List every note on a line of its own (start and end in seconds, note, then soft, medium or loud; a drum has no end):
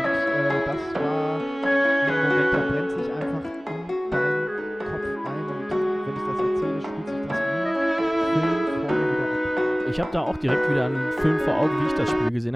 0.00 0.96 E4 loud
0.04 0.19 C#4 medium
0.04 0.72 C#5 loud
0.04 frame drum soft
0.27 0.41 E4 medium
0.27 frame drum soft
0.50 0.64 G#4 medium
0.50 frame drum soft
0.72 0.86 F#4 medium
0.94 1.23 C#4 medium
0.94 3.90 C#4 loud
0.94 1.60 A4 medium
0.94 frame drum medium
1.40 1.54 B3 medium
1.63 1.77 C#4 medium
1.63 2.11 C#5 loud
1.63 frame drum soft
1.85 1.99 E4 medium
1.85 frame drum soft
2.07 2.22 G#4 medium
2.07 2.57 B4 loud
2.07 frame drum soft
2.30 2.45 F#4 medium
2.53 2.81 C#4 medium
2.53 3.45 A4 medium
2.53 frame drum medium
2.76 frame drum soft
2.98 3.13 B3 medium
3.21 3.36 C#4 medium
3.21 frame drum soft
3.44 3.59 E4 medium
3.44 frame drum soft
3.66 3.81 G#4 medium
3.66 frame drum soft
3.89 4.04 F#4 medium
4.05 4.13 A3 medium
4.12 7.30 G#3 medium
4.12 4.41 F#4 medium
4.12 4.49 B4 loud
4.12 frame drum medium
4.48 4.61 G#4 medium
4.58 4.72 D#4 medium
4.58 4.83 A4 medium
4.58 frame drum soft
4.80 4.95 F#4 medium
4.80 5.18 G#4 medium
4.80 frame drum soft
5.03 5.17 C#4 medium
5.16 5.28 E4 medium
5.25 5.40 D#4 medium
5.25 5.63 F#4 medium
5.25 frame drum soft
5.48 5.63 C#4 medium
5.61 5.71 G#4 medium
5.71 6.00 F#4 medium
5.71 7.04 F#4 medium
5.71 frame drum soft
6.16 6.30 D#4 medium
6.16 frame drum soft
6.39 6.53 F#4 medium
6.39 frame drum soft
6.62 6.76 C#4 medium
6.84 6.99 D#4 medium
6.84 frame drum soft
7.07 7.22 C#4 medium
7.28 8.89 E4 loud
7.28 7.59 E4 medium
7.28 7.63 C#5 medium
7.28 frame drum medium
7.66 7.70 D#5 medium
7.75 7.90 C#4 medium
7.75 7.98 C#5 medium
7.75 frame drum soft
7.98 8.13 E4 medium
7.98 8.48 A4 medium
7.98 frame drum soft
8.21 8.35 C#4 medium
8.43 8.58 D#4 medium
8.43 8.81 G#4 medium
8.43 frame drum soft
8.67 8.81 C#4 medium
8.79 8.92 A4 medium
8.88 10.25 D#4 medium
8.88 9.18 F#4 medium
8.88 10.27 B4 medium
8.88 frame drum medium
9.11 frame drum soft
9.35 9.49 D#4 medium
9.57 9.72 F#4 medium
9.57 frame drum soft
9.79 9.95 D#4 medium
9.79 frame drum soft
10.03 10.18 E4 medium
10.03 frame drum soft
10.26 10.41 D#4 medium
10.48 12.29 D#4 loud
10.48 10.78 F#4 medium
10.48 10.84 B4 loud
10.48 frame drum medium
10.83 10.97 A4 medium
10.95 11.09 D#4 medium
10.95 11.18 B4 medium
10.95 frame drum soft
11.18 11.32 F#4 medium
11.18 11.54 G#4 medium
11.18 frame drum soft
11.40 11.54 C#4 medium
11.53 11.65 E4 medium
11.63 11.77 D#4 medium
11.63 12.00 F#4 medium
11.63 frame drum soft
11.85 12.00 C#4 medium
11.98 12.10 G#4 medium
12.08 12.29 F#4 medium
12.08 frame drum medium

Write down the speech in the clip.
Und äh, das war ein Moment, der brennt sich einfach in deinen Kopf ein. Und wenn ich das erzähle, spielt sich das wie ein Film vor mir wieder ab. Ich habe da auch direkt wieder einen Film vor Augen, wie ich das Spiel gesehen